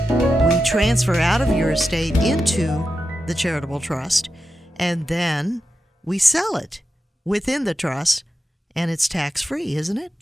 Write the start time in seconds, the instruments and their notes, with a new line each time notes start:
Already playing: upright bass A1
0.09 grand piano B3 C#4 E4 F#4 D#5, ride
0.19 upright bass E1, grand piano B4 C#5, kick, ride
0.30 grand piano D#5 E5
0.40 grand piano E5, kick
0.50 cross-stick, hi-hat pedal, ride
0.70 grand piano D#5, muted upright bass stroke, ride
0.82 upright bass B1, kick, ride
1.14 hi-hat pedal, ride
1.34 ride
1.41 grand piano E5
1.47 upright bass F#1, grand piano A3 C#4 D#4 F#4 D#5, kick
1.63 grand piano C#5
1.71 grand piano D#5
1.80 cross-stick, hi-hat pedal, ride
2.02 ride
2.10 grand piano E2
2.14 upright bass E2, grand piano D#3 G#3 E5, kick, crash
2.22 grand piano F#4
2.37 cymbal swell
2.52 grand piano B4
2.60 grand piano D#5
2.68 grand piano F#5
2.77 grand piano B5
2.87 grand piano D#6
2.98 grand piano F#6
3.09 grand piano B6